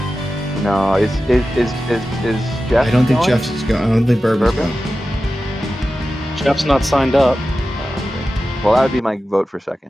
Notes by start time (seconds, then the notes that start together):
Already playing: G1 G2 D3 G3 B3 D4 G4
0.16 G1 D5 D6, open hi-hat
0.35 G1, open hi-hat
0.56 G1, snare, open hi-hat
0.75 G1, open hi-hat
0.93 G1 G3 B3 D4 G4, open hi-hat
1.13 D#2 E4 E5, kick, open hi-hat
1.32 E1 E2 B2 E3 B3 E4 G4, kick, open hi-hat
1.52 D2 F#4 F#5, open hi-hat
1.72 E1, open hi-hat
1.92 E1, open hi-hat
2.11 E1 G4 G5, snare, open hi-hat
2.30 E1 E4 E5, open hi-hat
2.50 C#2, open hi-hat
2.69 D2 D3 F#3 A3 D4 F#4 F#5, kick, open hi-hat
2.89 D2, open hi-hat
3.09 D2, open hi-hat
3.29 D2, open hi-hat
3.48 D2, open hi-hat
3.68 kick, crash
4.07 F#3 F#4
4.44 G1 G2 D3 G3 B3 D4 F#4, kick, crash
4.57 G4
4.64 G1 G2 D3 G3 B3 D4
4.84 G1 G2 D3 G3 A3 B3 D4 A4, snare, crash
5.04 G1 G2 D3 G3 B3 D4
5.14 kick
5.22 G1 G2 D3 G3 B3 D4 G4, kick, crash
5.41 G1 G2 D3 G3 B3 D4
5.60 F1 G2 D3 G3 B3 D4 D#4 D#5, snare, crash
5.80 D#2 D#3 G3 A#3 D#4, kick
5.99 D#2 D#3 G3 A#3 D#4 D#5, crash
6.19 D#2 D#3 G3 A#3 D#4
6.39 D#2 D#3 G3 A#3 D#4, snare, crash
6.57 D#3 G3 A#3 G4
6.62 D#4
6.71 kick
6.79 D#2 D#3 G3 A#3 D#4, kick, crash
6.99 D#2 D#3 G3 A#3 D#4
7.18 D#2 D#3 F3 G3 A#3 D#4 F4, snare, crash
7.39 D#2 D#3 G3 A#3 D#4
7.49 kick
7.58 F1 F3 G3 A3 C4 F4 G4, kick, crash
7.77 F1 F3 A3 C4 F4
7.97 F1 F3 A3 C4 F4, snare, crash
8.01 A4
8.16 F1 F3 A3 C4 F4
8.27 kick
8.36 F1 F3 A3 C4 F4, kick, crash
8.42 F4
8.55 F1 F3 A3 C4 F4
8.75 D2 E3 F3 A3 C4 F4, snare, crash
8.79 E4
8.94 C2 F3 A3 C4